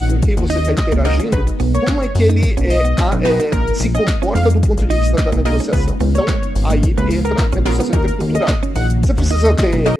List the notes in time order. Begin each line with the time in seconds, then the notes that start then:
Already playing: A#1 D#3 A#3 C#4 F#4 F5
0.10 closed hi-hat, shaker
0.22 kick, closed hi-hat, shaker
0.37 D#2, closed hi-hat, shaker
0.50 D#4 D#5, open hi-hat, shaker
0.65 closed hi-hat, shaker
0.77 D#5, kick, snare, clap, closed hi-hat, shaker
0.92 C#2 A#3, closed hi-hat, shaker
1.05 A#3 C#4 D#4 F#4 A#4 D#5, muted clean electric guitar stroke, open hi-hat, shaker
1.19 C#4, closed hi-hat, shaker
1.32 B1 G#3 B3 D#4 F#4 G#4 B4, kick, closed hi-hat, shaker
1.47 muted clean electric guitar stroke, closed hi-hat, shaker
1.60 B1 B3, open hi-hat, shaker
1.74 A#3 C#5, closed hi-hat, shaker
1.87 B3, kick, snare, clap, closed hi-hat, shaker
2.02 muted clean electric guitar stroke, closed hi-hat, shaker
2.15 F#2, open hi-hat, shaker
2.30 D#4, closed hi-hat, shaker
2.43 kick, closed hi-hat, shaker
2.57 B1 C#4, closed hi-hat, shaker
2.70 D#5, muted clean electric guitar stroke, open hi-hat, shaker
2.85 B3, closed hi-hat, shaker
2.98 kick, snare, clap, closed hi-hat, shaker
3.12 B1 C#4, closed hi-hat, shaker
3.25 B3 D#4 F#4 G#4 B4, muted clean electric guitar stroke, open hi-hat, shaker
3.40 D#4, closed hi-hat, shaker
3.52 A#1 A#3 D#4 F4 G#4 A#4, kick, closed hi-hat, shaker
3.68 closed hi-hat, shaker
3.80 A#1, muted clean electric guitar stroke, open hi-hat, shaker
3.95 C#4 D#5, closed hi-hat, shaker
4.08 muted clean electric guitar stroke, kick, snare, clap, closed hi-hat, shaker
4.22 C#4, closed hi-hat, shaker
4.35 F2 D#4 F5, open hi-hat, shaker
4.50 closed hi-hat, shaker
4.63 kick, closed hi-hat, shaker
4.77 A#1, closed hi-hat, shaker
4.90 D#4 D#5, open hi-hat, shaker
5.05 closed hi-hat, shaker
5.18 D#5, kick, snare, clap, closed hi-hat, shaker
5.32 B1 A#3, closed hi-hat, shaker
5.45 A#3 D#4 F4 G#4 A#4 D#5, muted clean electric guitar stroke, open hi-hat, shaker
5.60 C#4, closed hi-hat, shaker
5.72 C#2 C#3 B3 C#4 F4 G#4 B4 F5, kick, closed hi-hat, shaker
5.88 muted clean electric guitar stroke, closed hi-hat, shaker
6.00 C#2 B3, open hi-hat, shaker
6.15 A#3 C#5, closed hi-hat, shaker
6.28 G#3, kick, snare, clap, closed hi-hat, shaker
6.43 muted clean electric guitar stroke, closed hi-hat, shaker
6.55 G#1, open hi-hat, shaker
6.70 A#3, closed hi-hat, shaker
6.83 kick, closed hi-hat, shaker
6.97 C#2 A#3 B4, closed hi-hat, shaker
7.11 muted clean electric guitar stroke, open hi-hat, shaker
7.25 B3 A#4, shaker
7.38 kick, snare, clap, closed hi-hat, shaker
7.52 A#1 C#4, closed hi-hat, shaker
7.65 B3 C#4 F4 G#4 A#4, muted clean electric guitar stroke, open hi-hat, shaker
7.80 B3, closed hi-hat, shaker
7.93 D#2 D#3 A#3 C#4 D#4 F#4 A#4, kick, closed hi-hat, shaker
8.08 closed hi-hat, shaker
8.20 D#2, muted clean electric guitar stroke, open hi-hat, shaker
8.35 C#4 D#5, closed hi-hat, shaker
8.48 muted clean electric guitar stroke, kick, snare, clap, closed hi-hat, shaker
8.63 C#4, closed hi-hat, shaker
8.75 A#1 D#4 F#5, open hi-hat, shaker
8.90 closed hi-hat, shaker
9.03 kick, closed hi-hat, shaker
9.18 D#2, closed hi-hat, shaker
9.31 D#4 D#5, open hi-hat, shaker
9.45 shaker
9.58 D#5, kick, snare, clap, closed hi-hat, shaker
9.72 B1 A#3, closed hi-hat, shaker
9.86 A#3 C#4 D#4 F#4 A#4 D#5, muted clean electric guitar stroke, open hi-hat, shaker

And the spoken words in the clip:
com quem você está interagindo, como é que ele é, é, se comporta do ponto de vista da negociação. Então, aí entra a negociação intercultural. Você precisa ter